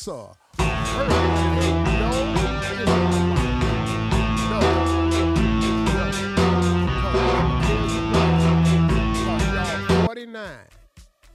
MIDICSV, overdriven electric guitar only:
0, 0, Header, 1, 2, 480
1, 0, Start_track
1, 0, Tempo, 502513
1, 568, Time_signature, 7, 3, 24, 8
1, 9618, End_track
2, 0, Start_track
2, 0, Title_t, "Overdriven electric guitar"
2, 0, Program_c, 0, 29
2, 567, Note_on_c, 0, 45, 86
2, 1033, Note_off_c, 0, 45, 0
2, 1036, Note_on_c, 0, 52, 100
2, 1757, Note_off_c, 0, 52, 0
2, 1770, Note_on_c, 0, 45, 103
2, 2241, Note_on_c, 0, 55, 100
2, 2244, Note_off_c, 0, 45, 0
2, 2720, Note_off_c, 0, 55, 0
2, 2744, Note_on_c, 0, 53, 107
2, 3211, Note_off_c, 0, 53, 0
2, 3220, Note_on_c, 0, 47, 102
2, 3450, Note_off_c, 0, 47, 0
2, 3456, Note_on_c, 0, 45, 100
2, 3928, Note_off_c, 0, 45, 0
2, 3940, Note_on_c, 0, 45, 97
2, 4410, Note_off_c, 0, 45, 0
2, 4428, Note_on_c, 0, 52, 107
2, 5124, Note_off_c, 0, 52, 0
2, 5128, Note_on_c, 0, 45, 97
2, 5601, Note_on_c, 0, 55, 96
2, 5605, Note_off_c, 0, 45, 0
2, 6081, Note_off_c, 0, 55, 0
2, 6086, Note_on_c, 0, 53, 108
2, 6561, Note_off_c, 0, 53, 0
2, 6565, Note_on_c, 0, 47, 95
2, 7263, Note_off_c, 0, 47, 0
2, 7267, Note_on_c, 0, 45, 101
2, 7768, Note_off_c, 0, 45, 0
2, 7768, Note_on_c, 0, 52, 108
2, 8483, Note_off_c, 0, 52, 0
2, 8489, Note_on_c, 0, 45, 102
2, 8964, Note_off_c, 0, 45, 0
2, 8977, Note_on_c, 0, 55, 89
2, 9447, Note_off_c, 0, 55, 0
2, 9449, Note_on_c, 0, 53, 98
2, 9618, Note_off_c, 0, 53, 0
2, 9618, End_track
0, 0, End_of_file